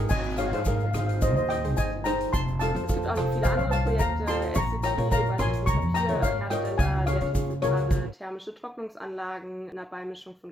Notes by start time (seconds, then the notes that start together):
Already playing: G#3 G#4 A#4 G5
0.09 G#1 D#5 G#5, kick, crash, shaker
0.23 shaker
0.37 D#4 G#4 C5 C#5 F5, cross-stick, closed hi-hat, shaker
0.45 F5
0.51 G#2 D#4 G#4 C5 F5, closed hi-hat
0.60 F5
0.65 D#4 G#4 A#4 F5, kick, closed hi-hat, shaker
0.76 F5
0.80 F5, shaker
0.91 G#1 D#4 F5, cross-stick, closed hi-hat, shaker
0.95 G#4 C5 F5
1.07 F5, closed hi-hat
1.21 C5 D#5, kick, closed hi-hat, shaker
1.36 D#2 C5 D#5, shaker
1.49 D#5 G5, cross-stick, closed hi-hat
1.64 D#4 G#4 C5, closed hi-hat
1.77 G1 D#5 G#5, kick, closed hi-hat, shaker
2.04 D#4 G#4 C5 G5 A#5, cross-stick, closed hi-hat, shaker
2.21 closed hi-hat
2.33 F1 A5 C6, kick, closed hi-hat, shaker
2.48 shaker
2.59 F4 A4 C5 F5 A5, cross-stick, closed hi-hat, shaker
2.75 F2 F4 A4 C5, closed hi-hat
2.89 F4 A4 C5, kick, closed hi-hat, shaker
3.02 shaker
3.16 F1 F4 A4 C5, cross-stick, closed hi-hat, shaker
3.32 closed hi-hat
3.43 C5 F5, kick, closed hi-hat, shaker
3.57 C2 C#5 F5, shaker
3.71 F5 A5, cross-stick, closed hi-hat, shaker
3.85 F4 A4 C5, closed hi-hat
3.99 D#2 F5 A#5, kick, closed hi-hat, shaker
4.27 F4 A4 C5 A5 C6, cross-stick, closed hi-hat, shaker
4.42 closed hi-hat
4.55 A#1 A#5 C#6, kick, closed hi-hat, shaker
4.70 shaker
4.83 F4 A#4 C#5 G5 A#5, cross-stick, closed hi-hat, shaker
4.97 A#2 F4 A#4 C#5, closed hi-hat
5.10 F4 A#4 C#5 F5 A#5, kick, closed hi-hat, shaker
5.26 shaker
5.38 A#1 F4 A#4 C#5 G#5 C6, cross-stick, closed hi-hat, shaker
5.53 closed hi-hat
5.66 A#5 C#6, kick, closed hi-hat, shaker
5.81 F2, shaker
5.94 G5 A#5, cross-stick, closed hi-hat, shaker
6.08 F4 A#4 C#5, closed hi-hat
6.22 G#1 C#5 F5, kick, closed hi-hat, shaker
6.50 F4 A#4 C#5 D#5 G5, cross-stick, closed hi-hat, shaker
6.65 closed hi-hat
6.78 C#2 F5 G#5, kick, closed hi-hat, shaker
7.06 F4 G#4 C#5 F5, cross-stick, closed hi-hat, shaker
7.21 C#3 F4 G#4 C#5, closed hi-hat
7.34 F4 G#4 C#5, kick, closed hi-hat, shaker
7.50 shaker
7.62 C#2 F4 G#4 A#4 C#5, cross-stick, closed hi-hat, shaker
7.77 closed hi-hat, shaker
7.90 kick, closed hi-hat, shaker
8.05 G#1